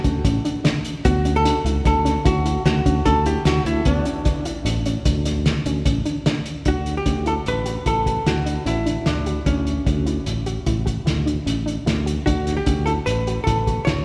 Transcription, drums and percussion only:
0.04 kick, closed hi-hat
0.25 kick, closed hi-hat
0.45 closed hi-hat
0.65 snare, closed hi-hat
0.85 closed hi-hat
1.05 kick, closed hi-hat
1.25 closed hi-hat
1.45 closed hi-hat
1.66 closed hi-hat
1.85 kick, snare, closed hi-hat
2.06 snare, closed hi-hat
2.26 kick, closed hi-hat
2.46 closed hi-hat
2.66 snare, closed hi-hat
2.86 kick, closed hi-hat
3.06 kick, closed hi-hat
3.26 closed hi-hat
3.45 snare, closed hi-hat
3.66 closed hi-hat
3.85 kick, closed hi-hat
4.05 closed hi-hat
4.25 kick, snare, closed hi-hat
4.45 closed hi-hat
4.66 closed hi-hat
4.86 closed hi-hat
5.05 kick, closed hi-hat
5.25 snare, closed hi-hat
5.46 snare, closed hi-hat
5.66 closed hi-hat
5.86 kick, closed hi-hat
6.06 closed hi-hat
6.26 snare, closed hi-hat
6.46 closed hi-hat
6.65 kick, closed hi-hat
6.86 closed hi-hat
7.06 kick, snare, closed hi-hat
7.26 closed hi-hat
7.46 closed hi-hat
7.66 closed hi-hat
7.86 kick, closed hi-hat
8.06 kick, closed hi-hat
8.26 snare, closed hi-hat
8.46 closed hi-hat
8.66 closed hi-hat
8.86 closed hi-hat
9.06 snare, closed hi-hat
9.26 closed hi-hat
9.46 kick, closed hi-hat
9.67 closed hi-hat
9.87 kick, closed hi-hat
10.07 closed hi-hat
10.26 closed hi-hat
10.46 closed hi-hat
10.66 kick, closed hi-hat
10.87 kick, closed hi-hat
11.07 snare, closed hi-hat
11.27 closed hi-hat
11.47 closed hi-hat
11.68 closed hi-hat
11.87 snare, closed hi-hat
12.07 closed hi-hat
12.27 kick, closed hi-hat
12.47 snare, closed hi-hat
12.66 kick, closed hi-hat
12.87 closed hi-hat
13.07 closed hi-hat
13.27 closed hi-hat
13.47 kick, closed hi-hat
13.67 kick, closed hi-hat
13.87 snare, closed hi-hat

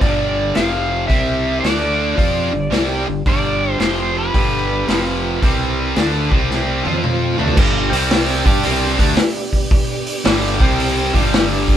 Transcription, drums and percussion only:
0.01 kick, open hi-hat
0.55 snare, open hi-hat
1.10 kick, open hi-hat
1.64 snare, open hi-hat
2.18 kick, open hi-hat
2.72 snare, open hi-hat
3.26 kick, open hi-hat
3.80 snare, open hi-hat
4.34 kick, open hi-hat
4.88 snare, open hi-hat
5.42 kick, open hi-hat
5.96 snare, open hi-hat
6.32 kick
6.51 snare
6.85 high tom
6.94 high tom
7.04 mid tom
7.39 floor tom
7.48 floor tom
7.57 kick, crash
7.93 open hi-hat
8.11 snare, open hi-hat
8.46 kick, open hi-hat
8.63 open hi-hat
8.99 kick, open hi-hat
9.17 snare, open hi-hat
9.53 kick, open hi-hat
9.71 kick, open hi-hat
10.06 open hi-hat
10.25 snare, open hi-hat
10.60 kick, open hi-hat
10.80 open hi-hat
11.14 kick, open hi-hat
11.34 snare, open hi-hat
11.68 kick, open hi-hat

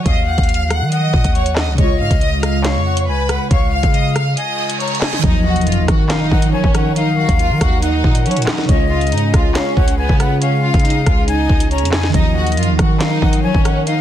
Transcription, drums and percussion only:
0.06 kick, closed hi-hat
0.38 kick, closed hi-hat
0.43 closed hi-hat
0.49 closed hi-hat
0.54 closed hi-hat
0.70 cross-stick, closed hi-hat
0.92 closed hi-hat
1.13 kick
1.24 kick, closed hi-hat
1.35 closed hi-hat
1.46 closed hi-hat
1.56 cross-stick, snare, clap
1.78 kick, closed hi-hat
2.11 kick, closed hi-hat
2.21 closed hi-hat
2.43 cross-stick, closed hi-hat
2.64 snare, clap, closed hi-hat
2.97 closed hi-hat
3.29 cross-stick, closed hi-hat
3.51 kick, closed hi-hat
3.83 kick, closed hi-hat
3.94 closed hi-hat
4.16 cross-stick, closed hi-hat
4.37 closed hi-hat
4.70 closed hi-hat
4.80 closed hi-hat
4.88 closed hi-hat
4.95 closed hi-hat
5.02 cross-stick, snare, clap
5.13 snare
5.24 kick, closed hi-hat
5.56 closed hi-hat
5.61 closed hi-hat
5.67 closed hi-hat
5.72 closed hi-hat
5.88 kick, cross-stick, closed hi-hat
6.10 snare, clap, closed hi-hat
6.31 kick
6.42 closed hi-hat
6.64 kick
6.75 cross-stick, closed hi-hat
6.96 closed hi-hat
7.29 kick, closed hi-hat
7.39 closed hi-hat
7.61 kick, cross-stick, closed hi-hat
7.82 closed hi-hat
8.04 kick
8.15 closed hi-hat
8.26 closed hi-hat
8.31 closed hi-hat
8.37 closed hi-hat
8.42 closed hi-hat
8.47 cross-stick, snare, clap
8.58 snare
8.69 kick, closed hi-hat
9.01 closed hi-hat
9.07 closed hi-hat
9.12 closed hi-hat
9.18 closed hi-hat
9.34 kick, cross-stick, closed hi-hat
9.55 snare, clap, closed hi-hat
9.77 kick
9.88 closed hi-hat
10.09 kick
10.20 cross-stick, closed hi-hat
10.42 closed hi-hat
10.74 kick, closed hi-hat
10.79 closed hi-hat
10.85 closed hi-hat
10.90 closed hi-hat
11.06 kick, cross-stick, closed hi-hat
11.28 closed hi-hat
11.49 kick
11.60 closed hi-hat
11.71 closed hi-hat
11.78 closed hi-hat
11.85 closed hi-hat
11.92 cross-stick, snare, clap
12.03 snare
12.14 kick, closed hi-hat
12.47 closed hi-hat
12.52 closed hi-hat
12.57 closed hi-hat
12.63 closed hi-hat
12.79 kick, cross-stick, closed hi-hat
13.00 snare, clap, closed hi-hat
13.22 kick
13.33 closed hi-hat
13.54 kick
13.65 cross-stick, closed hi-hat
13.87 closed hi-hat

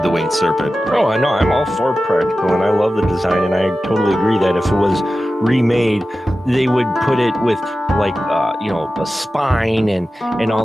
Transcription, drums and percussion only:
0.05 tombak tek, frame drum
0.59 tombak tek, frame drum
0.86 tombak tek, frame drum
1.41 tombak dum, frame drum
1.67 tombak tek, frame drum
2.21 tombak tek, frame drum
2.48 tombak tek, frame drum
3.02 frame drum, tombak dum
3.30 tombak tek, frame drum
3.84 tombak tek, frame drum
4.11 tombak tek, frame drum
4.65 frame drum, tombak dum
4.92 tombak tek, frame drum
5.46 tombak tek, frame drum
5.73 tombak tek, frame drum
5.87 tombak ka
6.01 tombak tek
6.14 tombak ka
6.27 frame drum, tombak dum
6.54 tombak tek, frame drum
7.08 tombak tek, frame drum
7.35 tombak tek, frame drum
7.89 frame drum, tombak dum
8.16 tombak tek, frame drum
8.69 tombak tek, frame drum
8.96 tombak tek, frame drum
9.50 tombak dum, frame drum
9.77 tombak tek, frame drum
10.32 tombak tek, frame drum
10.58 tombak tek

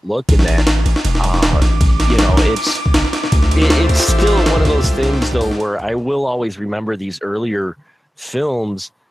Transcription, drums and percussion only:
0.29 kick, ride
0.39 snare
0.48 ride
0.58 snare
0.67 snare, ride
0.86 ride
0.96 snare
1.05 ride
1.15 snare
1.24 ride
1.34 snare
1.43 snare, ride
1.53 kick
1.62 snare, ride
1.81 kick, ride
2.00 snare, ride
2.10 snare
2.19 snare, ride
2.29 kick
2.37 snare, ride
2.56 ride
2.67 snare
2.75 ride
2.86 kick
2.94 snare, ride
3.05 snare
3.13 snare, ride
3.24 snare
3.32 kick, ride
3.43 snare
3.51 ride
3.62 snare
3.70 snare, ride
3.89 ride
4.00 snare
4.08 ride
4.19 snare
4.27 ride
4.38 snare
4.46 snare, ride
4.57 kick
4.65 snare, ride
4.84 kick, ride
5.03 snare, ride
5.14 snare
5.22 snare, ride
5.32 kick
5.41 open hi-hat
5.51 snare
5.60 ride
5.79 ride
5.89 kick
5.98 snare, ride
6.08 snare
6.17 snare, ride
6.27 snare, ride

